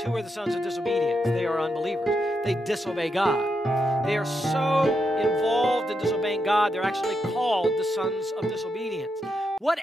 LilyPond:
\new Staff \with { instrumentName = "Steel-string acoustic guitar" } { \time 12/8 \key f \dorian \tempo 4. = 50 << { r8 f'8 bes'8 f'4 aes'4 f'8 aes'2 | <c' ees' a'>8 a'8 c''8 a'4 g'16 a'8. a'8 a'8 a'4 g'8 | } \\ { bes,4 r8 bes,4 r8 bes,4 r8 c8 d8 ees8 | f4 r8 f4 r8 f4 r8 f4 r8 | } >> }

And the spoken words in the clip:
Who are the sons of disobedience? They are unbelievers. They disobey God. They are so involved in disobeying God, they're actually called the sons of disobedience. What